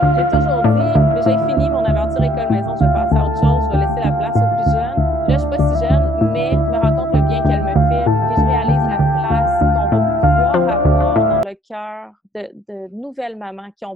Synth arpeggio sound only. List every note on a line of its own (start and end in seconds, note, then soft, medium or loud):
0.02 0.21 D2 medium
0.33 0.61 D2 medium
0.64 0.92 A2 loud
0.95 1.06 D2 loud
1.26 1.44 A2 medium
1.57 1.85 D2 medium
1.88 2.15 D2 medium
2.19 2.46 D2 medium
2.50 2.68 A2 medium
2.81 2.99 D2 medium
3.12 3.30 D2 medium
3.43 3.70 D2 medium
3.74 4.01 D2 medium
4.04 4.32 D2 medium
4.35 4.54 A2 medium
4.66 4.85 D2 medium
4.97 5.16 D2 medium
5.28 5.56 D2 medium
5.59 5.87 D2 medium
5.90 6.18 D2 medium
6.21 6.39 A2 medium
6.52 6.70 D2 medium
6.83 7.01 D2 medium
7.14 7.41 D2 medium
7.45 7.72 D2 medium
7.76 8.03 D2 medium
8.06 8.25 A2 medium
8.37 8.56 D2 medium
8.68 8.87 D2 medium
8.99 9.27 D2 medium
9.30 9.58 D2 medium
9.61 9.89 D2 medium
9.92 10.10 A2 medium
10.23 10.41 D2 medium
10.54 10.65 F3 medium
10.85 11.03 D2 medium
11.16 11.43 A2 medium